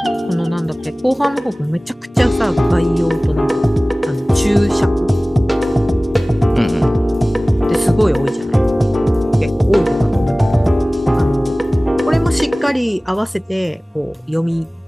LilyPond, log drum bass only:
\new Staff \with { instrumentName = "Log drum bass" } { \clef bass \time 4/4 \key f \dorian \tempo 4 = 113 r1 | f,,8. bes,,8. aes,,8 f,,8. aes,,16 r4 | f,,8 f,,4 f,,8 aes,,8. aes,,16 f,,8 f,,16 aes,,16 | g,,8. bes,,8. aes,,8 g,,8. aes,,16 r4 |
g,,8 g,,4 g,,8 aes,,8. aes,,16 g,,8 g,,16 aes,,16 | f,,8. bes,,8. aes,,8 f,,8. aes,,16 r4 | }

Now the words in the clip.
このなんだっけ、後半の方めちゃくちゃさ、概要となんか、あの、注釈うんうん。ってすごい多いじゃない結構多い方だと思うんだけど。あの、これもしっかり合わせて、こう、読み